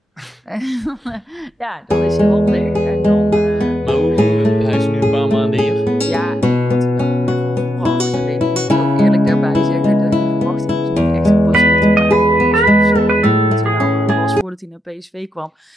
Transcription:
1.90 E2 G#4
2.19 G#3
2.47 B3
2.75 G#4
3.04 G#3
3.32 G#4
3.60 B3
3.88 G#4
4.18 A2 G#4
4.45 A3
4.73 C#4
5.02 G#4
5.31 A3
5.58 G#4
5.87 B3
6.00 C#4
6.14 G#4
6.43 B2 F#4
6.70 B3
6.99 C#4
7.28 F#4
7.57 B3
7.85 E4
8.00 F#4
8.13 C#4
8.41 E4
8.56 F#4
8.70 C#3 E4
8.99 G#3
9.27 B3
9.55 E4
9.84 G#3
10.12 E4
10.41 B3
10.69 E4
10.96 E2
11.25 G#3
11.54 B3 B4
11.82 G#3
11.97 D#5
12.11 G#4 B4
12.40 B3
12.54 B4
12.67 G#3
12.95 B3
13.09 B4
13.23 A2 A4
13.51 A3
13.66 G#4
13.80 C#4
14.09 A3 G#4
14.37 G#4

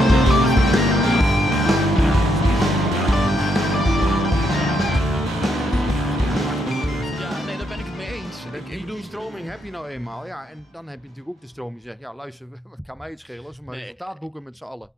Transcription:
0.00 C5
0.09 C2 C3 A3, kick, open hi-hat
0.25 C3 A3, kick, open hi-hat
0.30 D5
0.44 G5
0.57 C2 C3 A3, kick, open hi-hat
0.65 snare
0.72 G1 C3 A#3, snare, open hi-hat
0.77 A#5
0.91 G5
1.03 A#1 C3 A#3, open hi-hat
1.19 G1 G2 D3, kick, open hi-hat
1.49 D2 G2 D3, open hi-hat
1.65 G1 G2 E3, open hi-hat
1.69 snare
1.96 D2 G2 E3, kick
2.00 open hi-hat
2.11 G1 G2 E3, kick, open hi-hat
2.42 G1 G2 E3, kick, open hi-hat
2.53 snare
2.59 G1 G2 F3, snare, open hi-hat
2.91 F2 G2 F3, open hi-hat
3.08 G1 G2 D3, kick, open hi-hat
3.13 D5
3.28 G5
3.38 G1 G2 D3, open hi-hat
3.55 G1 G2 E3, snare, open hi-hat
3.74 D5
3.86 G1 G2 E3, kick, open hi-hat
4.01 G2 E3, kick, open hi-hat
4.08 D5
4.25 G5
4.32 G1 G2 E3, kick, open hi-hat
4.41 snare
4.48 D2 G2 F3, snare
4.54 A#5
4.64 mid tom
4.69 G5
4.78 F1 G2 F3, snare
4.88 floor tom
4.94 D2 D3 A3, kick, open hi-hat
5.25 A1 D3 A3, open hi-hat
5.41 D2 D3 B3, snare, open hi-hat
5.73 A2 D3 B3, kick, open hi-hat
5.89 D2 D3 B3, kick, open hi-hat
6.19 D2 D3 B3, kick, open hi-hat
6.29 snare
6.35 D2 D3 C4, snare, open hi-hat
6.66 C3 D3 C4, open hi-hat
6.71 D6
6.81 D2 D3 A3, kick, open hi-hat
6.88 C6
7.02 A#5
7.13 D2 D3 A3, open hi-hat
7.18 F5
7.28 D2 D3 B3, snare, open hi-hat
7.35 D5
7.49 C5
7.61 D2 D3 B3, kick, open hi-hat
7.68 A#4
7.77 D3 B3, kick, open hi-hat
7.82 F4
7.97 D4
8.08 D2 D3 B3, kick, open hi-hat
8.13 D4
8.23 A1, snare, open hi-hat
8.27 D3 C4
8.52 C2
8.57 D3 C4, open hi-hat
8.72 C2 C3 G3, kick, open hi-hat
9.01 G1 C3 G3, open hi-hat
9.17 C2 C3 A3, snare, open hi-hat
9.21 A#5
9.48 G2 C3 A3, kick, open hi-hat
9.65 C2 C3 A3 C6, kick, open hi-hat
9.84 C6
9.95 C2 C3 A3, kick, open hi-hat
10.04 snare
10.11 C2 C3 A#3, snare, open hi-hat
10.15 G5
10.42 A1 C3 A#3, open hi-hat
10.46 G5
10.57 G1 G2 D3, kick, high tom
10.75 snare
10.88 G1 G2 D3
10.97 kick
11.04 G1 G2 E3, snare
11.36 G1 G2 E3, snare
11.44 snare
11.52 G2 E3, kick
11.68 mid tom
11.82 G1 G2 E3, kick
11.99 D2 G2 F3, floor tom
12.15 floor tom
12.28 F1 G2 F3, floor tom
12.38 floor tom

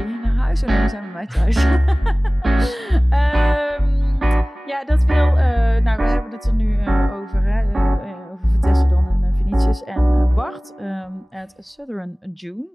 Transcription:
0.24 F#1
0.68 G1 A3 C#4 F#4
1.35 A1
1.56 C#2 A3 C#4 F#4
2.01 F#1
2.45 A1 A3 C#4 F#4
2.90 B1
3.33 A1 D4 F#4 B4
3.78 G1
4.21 A1 D4 F#4 B4
4.89 B1
5.09 D2 D4 F#4 B4
5.56 A1
5.98 E1 D4 F#4 B4
6.44 F#1
6.87 G1 C#4 F#4 A4
7.33 F#1
7.75 G1 C#4 F#4 A4
8.43 A1
8.63 C#2 C#4 F#4 A4
9.09 F#1
9.52 A1 C#4 F#4 A4
9.96 B1 D4 F#4 B4

